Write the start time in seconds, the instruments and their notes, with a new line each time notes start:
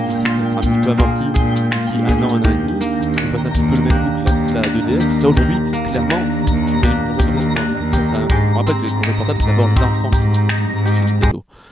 Already playing: kora A#2 A#3 F4 G#4, ambient pad G#3 A#3 D4, synth texture G5
0.09 cello A#2, shaker
0.25 kora F4, finger snap, shaker
0.62 cello A#2, kick, shaker
0.83 shaker
0.98 kora A#3 F4 G#4, kick, shaker
1.34 cello A#2, kora G#4, kick, shaker
1.56 shaker
1.71 kora F4, finger snap, shaker
1.92 cello A#2
2.07 kora G#4, kick, shaker
2.29 shaker
2.44 cello D#2, ambient pad D#3 G4, kora D#3 G4, synth texture A#5, kick, shaker
2.81 kora A#3, shaker
3.01 cello D#2, shaker
3.16 kora D4, finger snap, shaker
3.54 cello D#2, kick, shaker
3.75 shaker
3.90 kora A#3 D4 G4, kick, shaker
4.26 cello D#2, kora G4, kick, shaker
4.48 shaker
4.64 kora D4, finger snap, shaker
4.85 cello D#2
5.00 kora G4, shaker
5.21 shaker
5.37 cello D#2, kora D#3 G4, kick, shaker
5.73 kora A#3, shaker
5.94 cello D#2, shaker
6.09 kora D4, finger snap, shaker
6.47 cello D#2, kick, shaker
6.67 shaker
6.83 kora A#3 D4 G4, kick, shaker
7.19 cello D#2, kora G4, kick, shaker
7.41 shaker
7.56 kora D4, finger snap, shaker
7.77 cello D#2
7.93 kora G4, kick, shaker
8.15 shaker
8.30 cello G#2, kora G#3 G4, ambient pad G#3 C4, kick, shaker
8.67 kora C4, shaker
8.86 cello G#2, shaker
9.03 kora D#4, finger snap, shaker
9.40 cello G#2, kick, shaker
9.61 shaker
9.76 kora C4 D#4 G4, kick, shaker
10.12 cello G#2, kora G4, kick, shaker
10.34 shaker
10.49 kora D#4, finger snap, shaker
10.69 cello G#2
10.85 kora G4, shaker
11.07 shaker
11.22 cello G#2, kora G#3 G4, kick, shaker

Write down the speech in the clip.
d'ici que ça sera un petit peu amorti, d'ici un an, un an et demi, qu'ils nous fassent un petit peu le même coup que la, la 2DS. Parce que là, aujourd'hui, clairement, tu mets une console comme ça face à. On rappelle que les consoles portables, c'est d'abord les enfants qui les utilisent chez Nintendo.